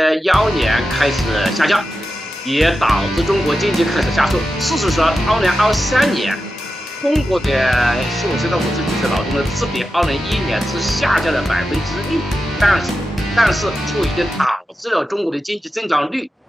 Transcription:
0.34 fingered electric bass G1, distorted electric guitar G2 D3 G3, kick, crash
0.61 fingered electric bass F1, distorted electric guitar F2 C3 F3, kick, crash
0.91 fingered electric bass C2, distorted electric guitar C3 G3 C4, crash
1.19 fingered electric bass G1, distorted electric guitar G2 D3 G3, kick, crash
1.46 snare, crash
1.75 crash
1.90 snare
2.03 crash
2.32 crash
2.61 kick, crash
2.89 fingered electric bass G2, distorted electric guitar G3 D4 G4, kick, crash
3.17 fingered electric bass G1, distorted electric guitar G2 D3 G3, kick, crash
3.46 fingered electric bass A#1, distorted electric guitar A#2 F3 A#3, crash
3.74 snare, crash
4.03 fingered electric bass G1, distorted electric guitar G2 D3 G3, kick, crash
4.30 fingered electric bass D2, distorted electric guitar D3 A3 D4, kick, crash
4.61 crash
4.88 fingered electric bass G1, distorted electric guitar G2 D3 G3, kick, crash
5.16 fingered electric bass F1, distorted electric guitar F2 C3 F3, kick, crash
5.44 fingered electric bass C2, distorted electric guitar C3 G3 C4, crash
5.73 fingered electric bass G1, distorted electric guitar G2 D3 G3, kick, crash
6.02 snare, crash
6.31 crash
6.58 crash
6.87 crash
7.15 kick, crash
7.44 fingered electric bass G2, distorted electric guitar G3 D4 G4, kick, crash
7.73 fingered electric bass G1, distorted electric guitar G2 D3 G3, kick, crash
8.02 fingered electric bass A#1, distorted electric guitar A#2 F3 A#3, crash
8.31 fingered electric bass D2, distorted electric guitar D3 A3 D4, high tom
8.60 snare
8.88 fingered electric bass A#1, distorted electric guitar A#2 F3 A#3, snare
9.03 snare
9.17 kick
9.31 kick
9.45 fingered electric bass G1, distorted electric guitar G2 D3 G3, kick, ride
9.75 muted fingered electric bass stroke, muted distorted electric guitar stroke, ride
10.02 fingered electric bass D#2, distorted electric guitar D#3 A#3 D#4, kick, ride
10.32 fingered electric bass C2, distorted electric guitar C3 G3 C4, kick, ride
10.61 snare, ride
10.88 fingered electric bass G1, distorted electric guitar G2 D3 G3, kick, ride
11.17 ride
11.46 fingered electric bass F2, distorted electric guitar F3 C4 F4, kick, ride
11.74 fingered electric bass G1, distorted electric guitar G2 D3 G3, kick, ride
12.04 ride
12.31 fingered electric bass D2, distorted electric guitar D3 A3 D4, kick, ride
12.60 fingered electric bass F2, distorted electric guitar F3 C4 F4, kick, ride
12.88 fingered electric bass G1, distorted electric guitar G2 D3, snare, ride
13.17 fingered electric bass G2, distorted electric guitar G3 D4 G4, kick, ride
13.46 fingered electric bass D#2, distorted electric guitar D#3 A#3 D#4, kick, ride
13.73 fingered electric bass D2, distorted electric guitar D3 A3, snare, ride
13.77 distorted electric guitar D4
14.03 fingered electric bass G1, distorted electric guitar G2 D3 G3, kick, ride
14.32 muted fingered electric bass stroke, muted distorted electric guitar stroke, ride

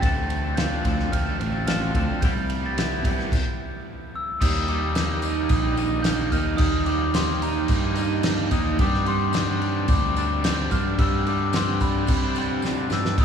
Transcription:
Already playing: overdriven electric guitar C4
0.01 fingered electric bass D2, clean electric guitar D3 F3 C4 D4 A4, overdriven electric guitar A3, glockenspiel A6, kick, ride
0.17 muted clean electric guitar stroke
0.30 ride
0.43 clean electric guitar C4 D4 A4
0.56 clean electric guitar D3 F3 C4, overdriven electric guitar F4, glockenspiel G6, snare, ride
0.60 clean electric guitar D4 A4
0.84 fingered electric bass D2, clean electric guitar F3 C4 D4, kick, ride
0.88 clean electric guitar A4
0.99 snare
1.12 fingered electric bass D2, overdriven electric guitar A3, glockenspiel F6, kick, ride
1.26 clean electric guitar C4 D4 A4
1.40 fingered electric bass A1, overdriven electric guitar C4, muted clean electric guitar stroke, ride
1.52 clean electric guitar C4 D4 A4
1.66 clean electric guitar D3 F3 C4 D4 A4, overdriven electric guitar F4, glockenspiel F6, snare, ride
1.94 fingered electric bass D2, clean electric guitar F3 C4 D4 A4, kick, ride
2.08 clean electric guitar C4 D4 A4
2.21 fingered electric bass C2, clean electric guitar C3 G3 B3 E4 G4, glockenspiel G6, kick, ride
2.36 muted clean electric guitar stroke
2.50 ride
2.63 clean electric guitar B3 E4 G4, glockenspiel A6
2.77 clean electric guitar C3 G3 B3 E4 G4, snare, ride
3.04 fingered electric bass C2, clean electric guitar G3 B3 E4 G4, glockenspiel G6, kick, ride
3.20 snare
3.32 kick, crash
4.16 glockenspiel E6
4.41 fingered electric bass D#2, clean electric guitar D#3 G3 A#3, glockenspiel D#6, kick, crash, tambourine
4.45 clean electric guitar D#4
4.68 clean electric guitar D#3 G3 A#3 D#4, glockenspiel D6, crash
4.82 clean electric guitar G3 A#3 D#4
4.95 clean electric guitar D#3 G3 A#3 D#4, snare, tambourine, crash
5.22 overdriven electric guitar D#4, tambourine, crash
5.36 clean electric guitar G3 A#3 D#4
5.49 fingered electric bass A#1, overdriven electric guitar G3, glockenspiel D#6, kick, tambourine, crash
5.63 clean electric guitar G3 A#3 D#4
5.76 clean electric guitar D#3 G3 A#3 D#4, tambourine, crash
5.90 clean electric guitar G3 A#3 D#4
6.03 clean electric guitar D#3 G3, glockenspiel G6, snare, tambourine, crash
6.07 clean electric guitar A#3 D#4
6.32 fingered electric bass D#2, clean electric guitar D#3 G3 A#3 D#4, glockenspiel F6, kick, tambourine, crash
6.46 clean electric guitar G3 A#3 D#4
6.57 fingered electric bass D#2, clean electric guitar D#3 G3 A#3 D#4, glockenspiel D#6, kick, tambourine, crash
6.85 clean electric guitar D#3 G3 A#3 D#4, glockenspiel D6, crash
7.00 clean electric guitar G3 A#3 D#4
7.14 clean electric guitar D#3 G3 A#3 D#4, glockenspiel C6, snare, tambourine, crash
7.42 overdriven electric guitar D#4, glockenspiel A#5, tambourine, crash
7.54 clean electric guitar G3 A#3 D#4
7.68 fingered electric bass G2, overdriven electric guitar G3, kick, tambourine, crash
7.82 clean electric guitar G3 A#3 D#4
7.96 clean electric guitar D#3 G3 A#3 D#4, tambourine, crash
8.10 clean electric guitar G3 A#3 D#4
8.22 clean electric guitar D#3 G3 A#3 D#4, snare, tambourine, crash
8.50 fingered electric bass D#2, clean electric guitar D#3 G3 A#3 D#4, glockenspiel D#6, kick, tambourine, crash
8.64 clean electric guitar G3 A#3 D#4
8.78 clean electric guitar G2 D3 G3 C4 D4, fingered electric bass G2, glockenspiel D6, kick, tambourine, crash
8.94 snare
9.05 clean electric guitar D3 G3 C4 D4, glockenspiel C6, crash
9.19 clean electric guitar G3 C4 D4
9.33 clean electric guitar G2 D3 G3 C4 D4, snare, tambourine, crash
9.62 overdriven electric guitar D4, crash
9.75 clean electric guitar G3 C4 D4
9.88 fingered electric bass D2, overdriven electric guitar G3, glockenspiel D6, kick, tambourine, crash
10.03 clean electric guitar G3 C4 D4
10.16 clean electric guitar D3 G3 C4 D4, tambourine, crash
10.29 clean electric guitar G3 C4 D4
10.43 clean electric guitar G2 D3 G3 C4 D4, glockenspiel G6, snare, tambourine, crash
10.71 fingered electric bass G2, clean electric guitar D3 G3 C4 D4, glockenspiel F6, kick, tambourine, crash
10.86 clean electric guitar G3 C4 D4
10.98 fingered electric bass G2, clean electric guitar G2 D3 G3 C4 D4, glockenspiel E6, kick, crash
11.26 clean electric guitar D3 G3 C4 D4, glockenspiel D6, crash
11.40 clean electric guitar G3 C4 D4
11.53 clean electric guitar G2 D3 G3 C4, glockenspiel C6, snare, tambourine, crash
11.57 clean electric guitar D4
11.80 overdriven electric guitar D4, glockenspiel B5, kick, tambourine, crash
11.95 clean electric guitar G3 C4 D4
12.07 fingered electric bass C3, overdriven electric guitar G3, kick, tambourine, crash
12.23 clean electric guitar G3 C4 D4
12.35 clean electric guitar D3 G3 C4, overdriven electric guitar D4, tambourine, crash
12.40 clean electric guitar D4
12.50 clean electric guitar G3 C4 D4
12.62 clean electric guitar G2 D3 G3 C4 D4, snare, tambourine
12.90 fingered electric bass G2, clean electric guitar D3 G3 C4 D4, glockenspiel E6, snare, tambourine
13.04 clean electric guitar G3 C4 D4, snare
13.17 fingered electric bass D#2, clean electric guitar D#3 G3 A#3 D#4, glockenspiel D#6, kick, tambourine, crash

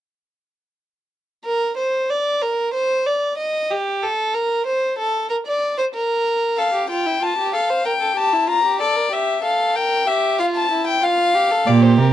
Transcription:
1.45 violin A#4
1.77 violin C5
2.10 violin D5
2.42 violin A#4
2.74 violin C5
3.06 violin D5
3.38 violin D#5
3.71 violin G4
4.03 violin A4
4.34 violin A#4
4.66 violin C5
4.99 violin A4
5.29 violin A#4
5.47 violin D5
5.78 violin C5
5.94 violin A#4
6.58 violin A4 F5
6.74 violin G4
6.90 violin F4 G5
7.06 violin E4
7.22 violin F4 A5
7.38 violin G4
7.53 violin A4 F5
7.70 violin C5
7.85 violin A#4 G5
8.01 violin A4
8.16 violin G4 A5
8.33 violin E4
8.48 violin F4 A#5
8.64 violin G4
8.80 violin A4 D5
8.96 violin A#4
9.11 violin G4 E5
9.43 violin A4 F5
9.75 violin A#4 G5
10.07 violin G4 E5
10.39 violin F4 F5
10.55 violin A5
10.71 violin E4
10.87 violin G5
11.03 violin F4 F5
11.35 violin G4
11.51 violin A4
11.67 cello A#2, violin G4 D5
11.82 violin C5
11.98 cello C3, violin A#4

